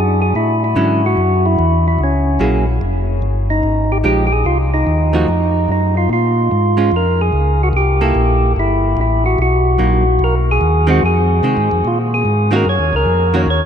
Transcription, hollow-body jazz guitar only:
0.76 1.00 D3 soft
0.76 1.00 F#3 medium
0.76 1.00 C#4 medium
0.76 1.00 E4 medium
2.40 2.64 F#3 medium
2.40 2.65 A#3 soft
2.40 2.65 E4 medium
2.40 2.65 G#4 medium
4.04 4.28 F3 soft
4.04 4.28 G#3 medium
4.04 4.29 D#4 soft
4.04 4.29 G4 medium
5.13 5.26 F3 medium
5.13 5.26 A3 medium
5.13 5.27 D#4 medium
5.13 5.27 F#4 medium
6.77 6.90 G#3 medium
6.77 6.90 C#4 medium
6.77 6.90 F4 medium
8.01 8.53 A#3 medium
8.01 8.53 E4 medium
8.01 8.53 A4 medium
9.78 10.03 F#3 soft
9.78 10.03 A#3 soft
9.78 10.03 D#4 soft
10.87 11.00 D#3 medium
10.87 11.00 G#3 medium
10.87 11.01 C4 medium
11.43 11.67 D#3 soft
11.43 11.68 G#3 medium
11.43 11.68 C4 medium
12.51 12.64 D#3 medium
12.51 12.64 A#3 medium
12.51 12.65 C#4 medium
12.51 12.65 F#4 medium
13.34 13.46 D#3 medium
13.34 13.46 A#3 medium
13.34 13.47 C#4 medium
13.34 13.47 F#4 medium

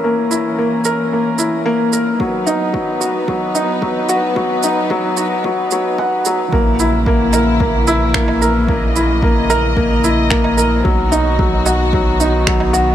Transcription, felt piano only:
0.00 0.04 A#3 medium
0.00 0.31 E4 medium
0.00 0.85 A#4 medium
0.04 0.30 A#3 medium
0.31 0.56 E4 medium
0.58 0.84 A#3 medium
0.85 1.11 A#4 medium
1.13 1.38 A#3 medium
1.38 1.64 E4 medium
1.66 1.91 A#3 loud
1.93 2.19 A#4 medium
2.20 2.46 F#3 medium
2.46 2.62 D#4 medium
2.73 2.99 F#3 medium
3.01 3.16 F#4 medium
3.28 3.54 F#3 medium
3.55 3.81 D#4 medium
3.82 4.08 F#3 medium
4.09 4.35 F#4 medium
4.36 4.62 F#3 medium
4.64 4.89 D#4 medium
4.91 5.16 F#3 loud
5.17 5.43 F#4 medium
5.45 5.70 F#3 medium
5.72 5.97 F#3 medium
5.99 6.25 F#5 medium
6.26 6.52 F#3 medium
6.53 6.79 A#3 medium
6.80 7.05 E4 medium
7.07 7.33 A#3 medium
7.34 7.60 A#4 medium
7.61 7.86 A#3 medium
7.88 8.03 E4 loud
8.15 8.40 A#3 medium
8.42 8.57 A#4 medium
8.69 8.95 A#3 medium
8.96 9.22 E4 medium
9.24 9.49 A#3 medium
9.50 9.75 A#4 loud
9.77 10.02 A#3 medium
10.04 10.30 E4 medium
10.30 10.56 A#3 loud
10.57 10.83 A#4 medium
10.85 11.10 F#3 medium
11.12 11.27 D#4 medium
11.39 11.65 F#3 medium
11.66 11.82 F#4 medium
11.94 12.19 F#3 medium
12.20 12.46 D#4 medium
12.47 12.73 F#3 medium
12.73 12.95 F#4 loud

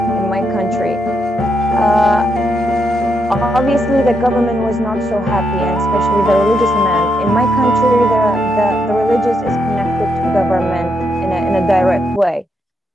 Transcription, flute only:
0.00 0.45 G5 medium
0.43 1.42 F5 medium
1.40 2.38 G5 loud
2.36 3.34 F5 loud
3.35 4.74 D5 medium
5.27 5.78 A5 medium
5.76 6.27 B5 loud
6.26 7.31 C6 loud
7.29 8.35 B5 loud
8.34 8.88 A5 loud
8.89 9.44 G5 medium
9.44 10.61 G5 medium
10.60 12.16 G#5 medium

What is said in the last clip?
in my country. Uh, obviously the government was not so happy and especially the religious man in my country the the, the religious is connected to government in a, in a direct way